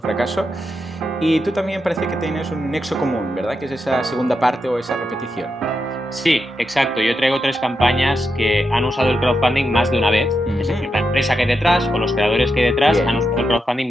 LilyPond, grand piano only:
<<
  \new Staff \with { instrumentName = "Grand piano" } { \time 4/4 \key f \minor \tempo 4 = 124 << { r1 | r1 | r2 r8 aes''8 f''4 | r2. c'''8 g''8~ |
g''8 r2. r8 | r1 | r1 | } \\ { <aes f' g' c''>4.~ <aes f' g' c''>16 r16 <aes f' g' c''>4.~ <aes f' g' c''>16 r16 | <aes f' g' c''>4.~ <aes f' g' c''>16 r16 <aes f' g' c''>4.~ <aes f' g' c''>16 r16 | <bes f' aes' des''>4.~ <bes f' aes' des''>16 r16 <bes f' aes' des''>4. <c' e' g' ees'' e''>8~ | <c' e' g' ees'' e''>4~ <c' e' g' ees'' e''>16 r8. <c' e' g' e''>4.~ <c' e' g' e''>16 r16 |
<aes f' c'' g''>4.~ <aes f' c'' g''>16 r8. <aes f' g' bes'>4. | <aes f' g' c''>4.~ <aes f' g' c''>16 r8. <aes f' g' c''>4. | <aes des' f' bes'>4.~ <aes des' f' bes'>16 r8. <aes des' f' bes'>4 <g c' e' c''>8 | } >> }
  \new Staff \with { instrumentName = "Grand piano" } { \clef bass \time 4/4 \key f \minor <f,, f,>1 | <f,, f,>1 | <bes,, bes,>2.~ <bes,, bes,>8 <c, c>8~ | <c, c>2.~ <c, c>8 r8 |
r1 | r1 | bes,4. r2 c8 | }
>>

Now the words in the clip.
fracaso. Y tú también parece que tienes un nexo común, ¿verdad? Que es esa segunda parte o esa repetición. Sí, exacto. Yo traigo tres campañas que han usado el crowdfunding más de una vez. Es decir, la empresa que hay detrás o los creadores que hay detrás han usado el crowdfunding